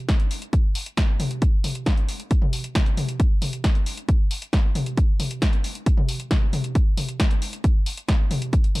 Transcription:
0.09 kick, snare, closed hi-hat
0.20 closed hi-hat
0.31 open hi-hat
0.42 closed hi-hat
0.53 kick, closed hi-hat
0.75 open hi-hat
0.86 closed hi-hat
0.97 kick, snare, closed hi-hat
1.20 open hi-hat, mid tom
1.31 closed hi-hat
1.42 kick, closed hi-hat
1.64 open hi-hat, mid tom
1.75 closed hi-hat
1.86 kick, snare, closed hi-hat
1.97 closed hi-hat
2.09 open hi-hat
2.20 closed hi-hat
2.31 kick, closed hi-hat
2.42 mid tom
2.53 open hi-hat
2.64 closed hi-hat
2.75 kick, snare, closed hi-hat, mid tom
2.86 closed hi-hat
2.97 open hi-hat, mid tom
3.09 closed hi-hat
3.20 kick, closed hi-hat
3.42 open hi-hat, mid tom
3.53 closed hi-hat
3.64 kick, snare, closed hi-hat
3.75 closed hi-hat
3.86 open hi-hat
3.97 closed hi-hat
4.09 kick, closed hi-hat
4.31 open hi-hat
4.42 closed hi-hat
4.53 kick, snare, closed hi-hat
4.75 open hi-hat, mid tom
4.86 closed hi-hat
4.97 kick, closed hi-hat
5.20 open hi-hat, mid tom
5.31 closed hi-hat
5.42 kick, snare, closed hi-hat
5.53 closed hi-hat
5.64 open hi-hat
5.75 closed hi-hat
5.86 kick, closed hi-hat
5.97 mid tom
6.09 open hi-hat
6.20 closed hi-hat
6.31 kick, snare, closed hi-hat, mid tom
6.53 open hi-hat, mid tom
6.64 closed hi-hat
6.75 kick, closed hi-hat
6.97 open hi-hat, mid tom
7.09 closed hi-hat
7.20 kick, snare, closed hi-hat
7.31 closed hi-hat
7.42 open hi-hat
7.53 closed hi-hat
7.64 kick, closed hi-hat
7.86 open hi-hat
7.97 closed hi-hat
8.09 kick, snare, closed hi-hat
8.31 open hi-hat, mid tom
8.42 closed hi-hat
8.53 kick, closed hi-hat
8.64 closed hi-hat
8.75 open hi-hat, mid tom

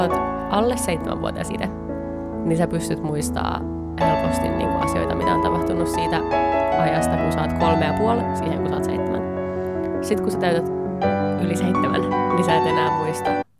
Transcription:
Already playing: E2 E3 C#4 F#4 G#4 B4 C#5 D5 E5 F#5 G#5 B5
0.10 A1 C#5 F#5 A5 C#6
0.56 E2
1.01 E3
1.44 A3
1.89 C#4
2.33 A3
2.77 E3
3.18 E2
3.62 E3
4.01 A1 C#5 E5 A5
4.22 E2
4.43 E3
4.63 C#4
4.81 E4 C#6
5.02 G#4
5.22 E4 B5
5.43 G#4
5.60 E4
5.79 G#4
5.94 E4 A5
6.15 G#4
6.31 E4 C#5 E5 G#5
6.52 C#4 E5
6.72 E3 F#5
6.97 E2 D#5
7.18 E3 E5
7.41 E2
7.60 F#2 E5 F#5 A5
7.81 C#3
8.01 F#3
8.21 C#4
8.40 E4
8.59 F#4
8.79 E4
8.98 C#5
9.18 F#4
9.37 C#5
9.56 F#4
9.75 E4
9.94 C#4
10.13 F#3
10.32 C#3
10.50 F#3
10.69 C#3
10.86 F#3
11.02 G2 B4 D5 G5
11.20 D3
11.38 F#3
11.57 B3
11.75 D4 C#6
11.96 B4
12.11 F#4 F#5 G5 B5
12.30 B4 C#6
12.49 F#4 A5
12.69 B4 B5
12.87 F#4 A5
13.08 B4
13.25 D4 B4 D5 G5

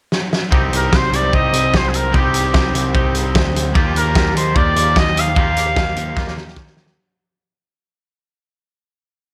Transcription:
0.12 snare
0.33 snare
0.51 C2 G3 C4 D#4 G4, kick
0.72 C2, closed hi-hat
0.76 A#4
0.92 C2, kick, snare
0.96 C5
1.12 C2 D5, closed hi-hat
1.32 C2 C4 D#4 G4 D#5, kick
1.53 C2, closed hi-hat
1.74 C2 C5, kick, snare
1.89 G#4
1.94 A#4, closed hi-hat
2.12 C2 G3 C4 D#4, kick
2.16 G4
2.34 closed hi-hat
2.54 C2, kick, snare
2.74 C2, closed hi-hat
2.94 C2 C4 D#4 G4, kick
3.15 closed hi-hat
3.35 D2, kick, snare
3.56 snare, closed hi-hat
3.73 D#2 F3 A#3 D#4 F4 G4, kick
3.95 D#2 A#4, closed hi-hat
4.15 D#2, kick, snare
4.35 D#2 C5, closed hi-hat
4.54 D#2 F3 A#3 F4 G4 D5, kick
4.75 D#2, closed hi-hat
4.96 D#2 D#5, kick, snare
5.17 F5, closed hi-hat
5.36 D#2 F3 A#3 D#4 F4 G4, kick
5.56 closed hi-hat
5.76 D#2, kick, snare
5.96 D#2, closed hi-hat
6.15 D#2 F3 A#3 F4 G4, kick, snare
6.27 snare
6.37 snare
6.47 snare
6.56 D#2, kick, snare
6.67 snare
6.77 snare
6.86 snare

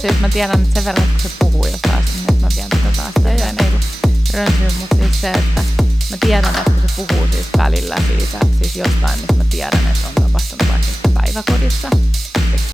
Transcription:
0.10 kick, snare, closed hi-hat, ride, tambourine
0.21 closed hi-hat, tambourine
0.32 open hi-hat, ride, tambourine
0.42 closed hi-hat, tambourine
0.53 kick, closed hi-hat, ride, tambourine
0.64 closed hi-hat, tambourine
0.75 open hi-hat, ride, tambourine
0.86 closed hi-hat, tambourine
0.97 kick, snare, closed hi-hat, ride, tambourine
1.08 closed hi-hat, tambourine
1.19 open hi-hat, ride, tambourine
1.30 closed hi-hat, tambourine
1.41 kick, closed hi-hat, ride, tambourine
1.52 closed hi-hat, tambourine
1.63 open hi-hat, ride, tambourine
1.74 closed hi-hat, tambourine
1.85 kick, snare, closed hi-hat, ride, tambourine
1.96 closed hi-hat, tambourine
2.07 open hi-hat, ride, tambourine
2.18 closed hi-hat, tambourine
2.29 kick, closed hi-hat, ride, tambourine
2.40 closed hi-hat, tambourine
2.50 open hi-hat, ride, tambourine
2.61 closed hi-hat, tambourine
2.72 kick, snare, closed hi-hat, ride, tambourine
2.83 snare, closed hi-hat, tambourine
2.94 open hi-hat, ride, tambourine
3.05 closed hi-hat, tambourine
3.16 kick, closed hi-hat, ride, tambourine
3.27 closed hi-hat, tambourine
3.38 open hi-hat, ride, tambourine
3.49 closed hi-hat, tambourine
3.60 kick, snare, closed hi-hat, ride, tambourine
3.71 closed hi-hat, tambourine
3.82 open hi-hat, ride, tambourine
3.93 closed hi-hat, tambourine
4.04 kick, closed hi-hat, ride, tambourine
4.15 closed hi-hat, tambourine
4.26 open hi-hat, ride, tambourine
4.37 closed hi-hat, tambourine
4.47 kick, snare, closed hi-hat, ride, tambourine
4.58 closed hi-hat, tambourine
4.69 open hi-hat, ride, tambourine
4.80 closed hi-hat, tambourine
4.91 kick, closed hi-hat, ride, tambourine
5.02 snare, closed hi-hat, tambourine
5.13 open hi-hat, ride, tambourine
5.24 closed hi-hat, tambourine
5.35 kick, snare, closed hi-hat, ride, tambourine
5.46 closed hi-hat, tambourine
5.57 kick, open hi-hat, ride, tambourine
5.68 closed hi-hat, tambourine
5.79 kick, closed hi-hat, ride, tambourine
5.90 closed hi-hat, tambourine
6.01 open hi-hat, ride, tambourine
6.12 closed hi-hat, tambourine
6.23 kick, snare, closed hi-hat, ride, tambourine
6.34 snare, closed hi-hat, tambourine
6.45 clap, open hi-hat, ride, tambourine
6.56 clap, closed hi-hat, tambourine
6.66 kick, closed hi-hat, ride, tambourine
6.77 closed hi-hat, tambourine
6.88 open hi-hat, ride, tambourine
6.99 closed hi-hat, tambourine
7.10 kick, snare, closed hi-hat, ride, tambourine
7.21 closed hi-hat, tambourine
7.32 open hi-hat, ride, tambourine
7.43 closed hi-hat, tambourine
7.54 kick, closed hi-hat, ride, tambourine
7.65 closed hi-hat, tambourine
7.76 open hi-hat, ride, tambourine
7.87 closed hi-hat, tambourine
7.98 kick, snare, closed hi-hat, ride
8.09 closed hi-hat, tambourine
8.20 open hi-hat, ride, tambourine
8.31 closed hi-hat, tambourine
8.42 kick, closed hi-hat, ride, tambourine
8.53 closed hi-hat, tambourine
8.64 open hi-hat, ride, tambourine
8.75 closed hi-hat, tambourine
8.85 kick, snare, closed hi-hat, ride, tambourine
8.96 closed hi-hat, tambourine
9.07 open hi-hat, ride, tambourine
9.18 closed hi-hat, tambourine
9.29 kick, closed hi-hat, ride, tambourine
9.40 closed hi-hat, tambourine
9.51 open hi-hat, ride, tambourine
9.62 closed hi-hat, tambourine
9.73 kick, snare, closed hi-hat, ride, tambourine
9.84 snare, closed hi-hat, tambourine
9.95 open hi-hat, ride, tambourine
10.06 closed hi-hat, tambourine
10.17 kick, closed hi-hat, ride, tambourine
10.28 closed hi-hat, tambourine
10.39 open hi-hat, ride, tambourine
10.50 closed hi-hat, tambourine
10.61 kick, snare, closed hi-hat, ride, tambourine
10.72 closed hi-hat, tambourine
10.83 open hi-hat, ride, tambourine
10.94 closed hi-hat, tambourine
11.04 kick, closed hi-hat, ride, tambourine
11.15 closed hi-hat, tambourine
11.26 open hi-hat, ride, tambourine
11.37 closed hi-hat, tambourine
11.48 kick, snare, closed hi-hat, ride, tambourine
11.59 closed hi-hat, tambourine
11.70 open hi-hat, ride, tambourine
11.81 closed hi-hat, tambourine
11.92 kick, closed hi-hat, ride, tambourine
12.03 closed hi-hat, tambourine
12.14 open hi-hat, ride, tambourine
12.25 closed hi-hat, tambourine
12.36 kick, snare, closed hi-hat, ride, tambourine
12.47 closed hi-hat, tambourine
12.58 open hi-hat, ride, tambourine
12.69 closed hi-hat, tambourine

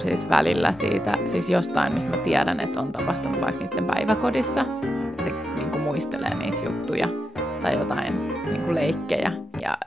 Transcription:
Already playing: G#1 G#4
0.10 G#3 C4 D#4 G4 G#4
0.46 C2 G#3 C4 D#4 G4
0.65 A#1
0.80 A#1 F4 C#5
1.07 C#4 A#4
1.15 F4 C5
1.20 A#3 C#4 F4 G#4
1.32 F4 C#5
1.51 C5
1.56 A#3 C#4 F4 G#4
1.69 C#4 A#4
1.87 C2 C4 G#4
2.13 D#4 C5
2.27 C4 D#4 F4 G#4 A#4
2.45 C4 G#4
2.61 C4 D#4 F4 G#4
2.99 C#2 F4 C#5
3.23 C#4 A#4
3.34 C4 C#4 F4 G#4 C5
3.52 F4 C#5
3.70 C4 C#4 F4 C5
3.74 G#4
3.90 C#4 A#4
4.08 D#2 D#4 C5
4.33 C#4 A#4
4.43 A#3 D#4 C5
4.47 C#4 D#4 G4
4.63 C#4 A#4
4.82 C#2 A#3 C#4 D#4 G4
5.01 D#2
5.18 D#2 G4 C#5
5.44 C#4 A#4
5.56 A#3 C#4 D#4 G4 C5
5.73 F4 C#5
5.91 A#3 C#4 D#4 G4 C5
6.12 C#4 A#4
6.27 A#1 D4 G#4
6.52 D#4 C5
6.64 A#3 D4 F4 G#4 A#4
6.83 C4 G#4
6.99 A#3 D4 F4 G#4
7.36 D#2 D#4 C5
7.60 C#4 A#4
7.71 G#3 C4 D#4 G#4 C5
7.92 F4 C#5
8.07 D#2 A#3 C#4 D#4 G#4 C5
8.29 C#4 D#4 C5
8.35 A#4
8.44 G#1 C4 G#4
8.79 G#3 C4 D#4 G4
9.18 G#3 C4 D#4 G4
9.54 G#1

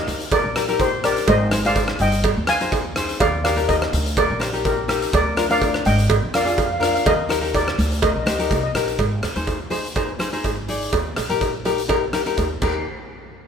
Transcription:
Already playing: D#4 G4 A#4 D#5
0.07 D2, closed hi-hat
0.20 closed hi-hat
0.32 A#4 D5, kick, closed hi-hat, cowbell
0.44 A#1
0.56 D#4 G4 A#4, cross-stick, closed hi-hat
0.68 D#4 G4 A#4, closed hi-hat
0.79 G4 C5, kick, closed hi-hat, cowbell
1.04 D#4 G4 A#4 D5, cross-stick, closed hi-hat
1.17 closed hi-hat
1.27 G#1 C5 D#5, kick, closed hi-hat, cowbell
1.51 D#4 G#4 C5, cross-stick, closed hi-hat
1.65 D#4 G#4 C5 D5 F5, closed hi-hat
1.75 kick, closed hi-hat, cowbell
1.88 cross-stick
1.99 G1 D#5 G5, closed hi-hat
2.12 closed hi-hat
2.24 kick, closed hi-hat, cowbell
2.37 D#2
2.47 D#4 G#4 C5 F5 G#5, cross-stick, closed hi-hat
2.61 D#4 G#4 C5, closed hi-hat
2.72 kick, closed hi-hat, cowbell
2.96 D#4 G#4 C5, cross-stick, closed hi-hat
3.09 closed hi-hat
3.20 D#2 D5 F5, kick, closed hi-hat, cowbell
3.44 D#4 G4 A#4 D5 F5, cross-stick, closed hi-hat
3.56 D#4 G4 A#4, closed hi-hat
3.68 A#4 D#5, kick, closed hi-hat, cowbell
3.82 cross-stick
3.93 D2, closed hi-hat
4.06 closed hi-hat
4.17 A#4 D5, kick, closed hi-hat, cowbell
4.30 A#1
4.40 D#4 G4 C5, cross-stick, closed hi-hat
4.53 D#4 G4 A#4, closed hi-hat
4.65 G4 A#4, kick, closed hi-hat, cowbell
4.88 D#4 G4 A#4, cross-stick, closed hi-hat
5.02 closed hi-hat
5.13 D2 A#4 D5, kick, closed hi-hat, cowbell
5.36 D4 F4 A#4, cross-stick, closed hi-hat
5.49 D4 F4 A#4 D5 F5, closed hi-hat
5.61 kick, closed hi-hat, cowbell
5.74 cross-stick
5.85 G#1 D#5 G5, closed hi-hat
5.98 closed hi-hat
6.10 kick, closed hi-hat, cowbell
6.22 F2
6.34 D4 F4 A#4 D5 F5, cross-stick, closed hi-hat
6.43 D4 F4 G#4 F5
6.47 F5, closed hi-hat
6.57 F5, kick, closed hi-hat, cowbell
6.65 F5
6.73 F5
6.80 D4 F4 A#4 F5, cross-stick, closed hi-hat
6.87 F5
6.95 F5, closed hi-hat
7.06 D#2 A#4 D#5, kick, closed hi-hat, cowbell
7.29 D#4 G4 A#4, cross-stick, closed hi-hat
7.41 D#4 G4 A#4, closed hi-hat
7.54 A#4 D5, kick, closed hi-hat, cowbell
7.68 cross-stick
7.78 D2, closed hi-hat
7.92 closed hi-hat
8.02 A#4 D#5, kick, closed hi-hat, cowbell
8.12 A#1 D#5
8.19 D#5
8.26 D2 D#4 G4 C5 D#5, cross-stick, closed hi-hat
8.33 D#5
8.38 D#4 G4 A#4 D#5, closed hi-hat
8.48 C2 D#5, kick, closed hi-hat, cowbell
8.56 D#5
8.63 D#5
8.75 A#1 D#4 G4 A#4, cross-stick, closed hi-hat
8.88 closed hi-hat
8.98 G#1, kick, closed hi-hat, cowbell
9.23 D#2, cross-stick, closed hi-hat, cowbell
9.36 D#2 D#4 G#4 C5, closed hi-hat
9.47 kick, closed hi-hat, cowbell
9.70 D#4 G#4 C5, closed hi-hat, cowbell
9.85 closed hi-hat
9.96 D#4 G#4 C5, kick, closed hi-hat, cowbell
10.19 D#4 G#4 C5, cross-stick, closed hi-hat
10.32 D#4 G#4 C5, closed hi-hat
10.44 G#1, kick, closed hi-hat, cowbell
10.68 D#4 G#4 D5, closed hi-hat
10.81 closed hi-hat
10.92 D#2, kick, closed hi-hat, cowbell
11.16 A#1, cross-stick, closed hi-hat, cowbell
11.29 A#1 D#4 G4 A#4, closed hi-hat
11.41 kick, closed hi-hat, cowbell
11.65 D#4 G4 A#4, closed hi-hat, cowbell
11.78 closed hi-hat
11.88 D#4 G4 A#4, kick, closed hi-hat, cowbell
12.13 D#4 G4 A#4, cross-stick, closed hi-hat
12.26 D#4 G4 A#4, closed hi-hat
12.37 D#2, kick, closed hi-hat, cowbell
12.62 D#2 D#4 G4 A#4, kick, crash, cowbell

